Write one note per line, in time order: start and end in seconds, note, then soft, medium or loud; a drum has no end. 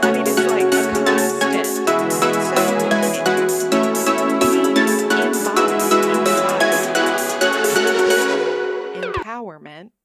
0.00 0.35 F#1 medium
0.00 0.34 A3 medium
0.00 1.85 A3 medium
0.00 0.34 C#4 medium
0.00 1.85 C#4 medium
0.00 3.68 F#4 medium
0.00 0.34 F#4 medium
0.00 0.34 C#5 medium
0.00 0.34 F#5 medium
0.00 0.34 F#6 medium
0.00 closed hi-hat soft
0.14 closed hi-hat soft
0.26 0.35 G#4 medium
0.26 open hi-hat loud
0.37 0.70 F#1 loud
0.37 0.69 A3 medium
0.37 0.69 C#4 medium
0.37 0.50 F#4 medium
0.37 0.69 F#4 medium
0.37 0.69 C#5 medium
0.37 0.69 F#5 loud
0.37 0.69 F#6 loud
0.37 closed hi-hat soft
0.49 closed hi-hat soft
0.60 0.68 F#4 medium
0.60 closed hi-hat soft
0.72 1.04 F#1 medium
0.72 1.04 A3 medium
0.72 1.04 C#4 medium
0.72 1.04 F#4 medium
0.72 0.79 F#4 medium
0.72 1.04 C#5 medium
0.72 1.04 F#5 loud
0.72 1.04 F#6 loud
0.72 open hi-hat loud
0.83 closed hi-hat medium
0.95 1.60 G#4 medium
0.95 closed hi-hat soft
1.06 1.39 F#1 medium
1.06 1.23 A3 loud
1.06 1.23 C#4 medium
1.06 1.23 F#4 medium
1.06 1.23 C#5 medium
1.06 1.23 A5 loud
1.06 1.23 A6 loud
1.06 closed hi-hat soft
1.18 open hi-hat loud
1.30 closed hi-hat soft
1.41 1.56 F#1 loud
1.41 1.58 A3 medium
1.41 1.58 C#4 medium
1.41 1.58 F#4 medium
1.41 1.58 C#5 medium
1.41 1.58 G#5 medium
1.41 1.58 G#6 medium
1.41 closed hi-hat medium
1.53 closed hi-hat soft
1.64 open hi-hat medium
1.76 closed hi-hat soft
1.87 2.20 E1 loud
1.87 3.70 E3 medium
1.87 2.19 G#3 medium
1.87 3.70 B3 medium
1.87 2.19 E4 medium
1.87 2.19 F#4 medium
1.87 3.70 G#4 medium
1.87 2.19 B4 medium
1.87 2.19 E5 medium
1.87 2.19 E6 medium
1.87 closed hi-hat soft
1.87 riser medium
1.99 closed hi-hat soft
2.10 open hi-hat loud
2.22 2.54 E1 loud
2.22 2.54 G#3 medium
2.22 2.54 E4 medium
2.22 2.54 F#4 medium
2.22 2.54 B4 medium
2.22 2.54 E5 loud
2.22 2.54 E6 loud
2.22 closed hi-hat soft
2.33 closed hi-hat soft
2.45 closed hi-hat soft
2.56 2.89 E1 loud
2.56 2.88 G#3 medium
2.56 2.88 E4 medium
2.56 2.88 F#4 medium
2.56 2.88 B4 medium
2.56 2.64 C#5 medium
2.56 2.88 E5 loud
2.56 2.88 E6 loud
2.56 open hi-hat medium
2.68 2.75 C#5 medium
2.68 closed hi-hat medium
2.80 closed hi-hat soft
2.91 3.23 E1 loud
2.91 3.08 G#3 loud
2.91 3.08 E4 medium
2.91 3.08 F#4 medium
2.91 3.08 B4 loud
2.91 3.00 E5 medium
2.91 3.08 G#5 loud
2.91 3.08 G#6 loud
2.91 closed hi-hat soft
3.03 3.16 B4 medium
3.03 open hi-hat loud
3.14 closed hi-hat soft
3.26 3.40 E1 loud
3.26 3.43 G#3 medium
3.26 3.43 E4 medium
3.26 3.43 F#4 medium
3.26 3.33 F#4 medium
3.26 3.43 B4 medium
3.26 3.43 F#5 medium
3.26 3.43 F#6 medium
3.26 closed hi-hat soft
3.37 3.45 F#4 medium
3.37 closed hi-hat soft
3.49 open hi-hat medium
3.60 closed hi-hat medium
3.72 4.04 A1 loud
3.72 5.55 A3 medium
3.72 4.04 A3 medium
3.72 5.55 C#4 medium
3.72 4.04 C#4 medium
3.72 5.55 E4 medium
3.72 4.04 E4 medium
3.72 4.04 C#5 medium
3.72 4.04 E5 medium
3.72 4.04 E6 medium
3.72 closed hi-hat medium
3.83 closed hi-hat soft
3.95 open hi-hat loud
4.06 4.39 A1 loud
4.06 4.38 A3 medium
4.06 4.38 C#4 medium
4.06 4.38 E4 medium
4.06 4.38 C#5 medium
4.06 4.38 E5 loud
4.06 4.38 E6 loud
4.06 closed hi-hat soft
4.18 closed hi-hat medium
4.30 closed hi-hat soft
4.41 4.73 A1 loud
4.41 4.73 A3 medium
4.41 4.73 C#4 medium
4.41 4.73 E4 medium
4.41 4.48 F#4 medium
4.41 4.73 C#5 medium
4.41 4.73 E5 loud
4.41 4.73 E6 loud
4.41 open hi-hat medium
4.53 4.60 F#4 medium
4.53 closed hi-hat medium
4.64 4.77 G#4 medium
4.64 closed hi-hat medium
4.76 5.08 A1 loud
4.76 4.93 A3 loud
4.76 4.93 C#4 medium
4.76 4.93 E4 medium
4.76 4.93 C#5 medium
4.76 4.93 A5 loud
4.76 4.93 A6 loud
4.76 closed hi-hat soft
4.87 4.95 G#4 medium
4.87 open hi-hat loud
4.99 5.06 G#4 medium
4.99 closed hi-hat medium
5.10 5.25 A1 loud
5.10 5.27 A3 medium
5.10 5.27 C#4 medium
5.10 5.27 E4 medium
5.10 5.27 C#5 medium
5.10 5.27 F#5 medium
5.10 5.27 F#6 medium
5.10 closed hi-hat medium
5.22 closed hi-hat soft
5.33 open hi-hat medium
5.45 closed hi-hat medium
5.56 5.89 E1 loud
5.56 7.39 E3 medium
5.56 5.88 G#3 medium
5.56 7.39 B3 medium
5.56 5.88 E4 medium
5.56 8.31 F#4 medium
5.56 5.88 F#4 medium
5.56 7.39 G#4 medium
5.56 5.88 B4 medium
5.56 5.88 E5 medium
5.56 5.88 E6 medium
5.56 closed hi-hat medium
5.68 closed hi-hat soft
5.80 open hi-hat loud
5.91 6.23 E1 medium
5.91 6.23 G#3 medium
5.91 6.23 E4 medium
5.91 6.23 F#4 medium
5.91 6.23 B4 medium
5.91 6.23 E5 loud
5.91 6.23 E6 loud
5.91 closed hi-hat medium
6.03 closed hi-hat medium
6.14 closed hi-hat soft
6.26 6.58 E1 loud
6.26 6.58 G#3 medium
6.26 6.58 E4 medium
6.26 6.58 F#4 medium
6.26 6.58 B4 medium
6.26 6.33 C#5 medium
6.26 6.58 E5 loud
6.26 6.58 E6 loud
6.26 open hi-hat medium
6.37 6.45 C#5 medium
6.37 closed hi-hat medium
6.49 closed hi-hat medium
6.60 6.93 E1 loud
6.60 6.77 G#3 loud
6.60 6.77 E4 loud
6.60 6.77 F#4 medium
6.60 6.77 B4 medium
6.60 6.70 E5 medium
6.60 6.77 G#5 loud
6.60 6.77 G#6 loud
6.60 closed hi-hat soft
6.72 6.85 B4 loud
6.72 open hi-hat loud
6.83 closed hi-hat medium
6.95 7.10 E1 loud
6.95 7.12 G#3 medium
6.95 7.12 E4 medium
6.95 7.12 F#4 medium
6.95 7.12 B4 medium
6.95 7.12 F#5 medium
6.95 7.12 F#6 loud
6.95 closed hi-hat medium
7.06 closed hi-hat soft
7.18 open hi-hat medium
7.29 closed hi-hat medium
7.41 7.73 F#1 loud
7.41 8.32 A3 medium
7.41 7.73 A3 medium
7.41 8.32 C#4 medium
7.41 7.73 C#4 medium
7.41 7.73 F#4 medium
7.41 7.73 C#5 medium
7.41 7.73 F#5 medium
7.41 7.73 F#6 medium
7.41 closed hi-hat medium
7.53 closed hi-hat soft
7.64 7.73 G#4 medium
7.64 open hi-hat loud
7.76 8.08 F#1 loud
7.76 8.08 A3 medium
7.76 8.08 C#4 medium
7.76 7.89 F#4 medium
7.76 8.08 F#4 medium
7.76 8.08 C#5 medium
7.76 8.08 F#5 loud
7.76 8.08 F#6 loud
7.76 closed hi-hat medium
7.87 closed hi-hat medium
7.99 8.06 F#4 medium
7.99 closed hi-hat soft
8.10 8.33 F#1 loud
8.10 8.33 A3 medium
8.10 8.33 C#4 medium
8.10 8.18 F#4 medium
8.10 8.33 F#4 medium
8.10 8.33 C#5 medium
8.10 8.33 F#5 loud
8.10 8.33 F#6 loud
8.10 open hi-hat medium
8.22 closed hi-hat medium
8.33 8.98 G#4 loud
9.03 high tom medium
9.14 mid tom medium